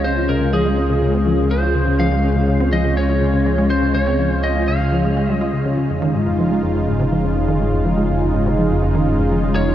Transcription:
Already playing: analog synth bass C#2, analog synth pad C#3 G#3 C#4 F4
0.04 synth arpeggio sound C#4, lead electric guitar C5
0.17 synth arpeggio sound F4
0.29 synth arpeggio sound C#3, lead electric guitar A#4
0.41 synth arpeggio sound C#3
0.53 synth arpeggio sound F3, lead electric guitar G#4
0.65 synth arpeggio sound G#3
0.78 synth arpeggio sound C#4
0.90 synth arpeggio sound C#3
1.02 synth arpeggio sound C#3
1.14 synth arpeggio sound C4
1.26 synth arpeggio sound F3
1.38 synth arpeggio sound C#3
1.51 synth arpeggio sound C#4, lead electric guitar C5
1.63 synth arpeggio sound F4
1.75 synth arpeggio sound C#3
1.87 synth arpeggio sound C#3
1.99 synth arpeggio sound F3, lead electric guitar F5
2.12 synth arpeggio sound G#3
2.24 synth arpeggio sound C#4
2.36 synth arpeggio sound C#3
2.48 synth arpeggio sound C#3
2.60 synth arpeggio sound C4
2.73 synth arpeggio sound F3, lead electric guitar D#5
2.85 synth arpeggio sound C#3
2.97 synth arpeggio sound C#4, lead electric guitar C#5
3.09 synth arpeggio sound F4
3.22 synth arpeggio sound C#3
3.34 synth arpeggio sound C#3
3.46 synth arpeggio sound F3
3.58 synth arpeggio sound G#3
3.70 synth arpeggio sound C#4, lead electric guitar C5
3.83 synth arpeggio sound C#3
3.95 synth arpeggio sound C#3, lead electric guitar C#5
4.07 synth arpeggio sound C4
4.19 synth arpeggio sound F3
4.31 synth arpeggio sound C#3, lead electric guitar C5
4.43 synth arpeggio sound C#4, lead electric guitar D#5
4.56 synth arpeggio sound F4
4.68 synth arpeggio sound C#3, lead electric guitar F5
4.80 synth arpeggio sound C#3
4.92 synth arpeggio sound F3
5.05 synth arpeggio sound G#3
5.17 synth arpeggio sound G#3
5.29 synth arpeggio sound G3
5.34 lead electric guitar D#5
5.41 synth arpeggio sound F4
5.53 synth arpeggio sound C#3
5.66 synth arpeggio sound C#3
5.78 synth arpeggio sound C#3
5.90 analog synth bass F1, synth arpeggio sound F2, analog synth pad G#3 D#4 F4
6.02 synth arpeggio sound D#3
6.14 synth arpeggio sound G#2
6.26 synth arpeggio sound F2
6.39 synth arpeggio sound F3
6.51 synth arpeggio sound G#3
6.63 synth arpeggio sound F2
6.75 synth arpeggio sound F2
6.88 synth arpeggio sound G#2
7.00 synth arpeggio sound C3
7.12 synth arpeggio sound F3
7.24 synth arpeggio sound F2
7.36 synth arpeggio sound F2
7.48 synth arpeggio sound D#3
7.61 synth arpeggio sound G#2
7.73 synth arpeggio sound F2
7.85 synth arpeggio sound F3
7.97 synth arpeggio sound G#3
8.10 synth arpeggio sound F2
8.22 synth arpeggio sound F2
8.34 synth arpeggio sound G#2
8.46 synth arpeggio sound C3
8.58 synth arpeggio sound F3
8.71 synth arpeggio sound F2
8.83 synth arpeggio sound F2
8.95 synth arpeggio sound D#3
9.07 synth arpeggio sound G#2
9.19 synth arpeggio sound F2
9.31 synth arpeggio sound F3
9.44 synth arpeggio sound G#3
9.55 synth arpeggio sound F2, lead electric guitar C#5
9.68 synth arpeggio sound F2

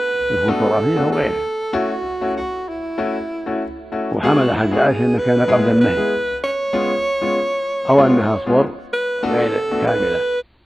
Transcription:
Already playing: alto saxophone B4
0.48 grand piano A3 B3 D4 F#4, alto saxophone A4
0.96 grand piano A3 B3 D4 F#4
1.12 alto saxophone A4
1.73 grand piano A3 C#4 E4 F#4, alto saxophone F#4
2.21 grand piano A3 C#4 E4 F#4
2.37 alto saxophone F#4
2.69 alto saxophone E4
2.98 grand piano A3 C#4 E4 F#4
3.46 grand piano A3 C#4 E4 F#4
3.92 grand piano A3 C#4 E4 F#4
4.23 grand piano G#3 B3 E4 G#4, alto saxophone F#4
4.56 alto saxophone E4
4.71 grand piano G#3 B3 E4 G#4, alto saxophone F#4
4.87 alto saxophone G#4
5.18 alto saxophone B4
5.48 grand piano G#3 B3 E4 G#4
5.81 alto saxophone B4
5.96 grand piano G#3 B3 E4 G#4
6.43 alto saxophone C#5
6.73 grand piano G#3 B3 C#4 F4
7.21 grand piano G#3 B3 C#4 F4
7.98 grand piano G#3 B3 C#4 F4
8.46 grand piano G#3 B3 C#4 F4
8.93 alto saxophone B4
9.23 grand piano A3 B3 D4 F#4, alto saxophone A4
9.71 grand piano A3 B3 D4 F#4
9.87 alto saxophone B4

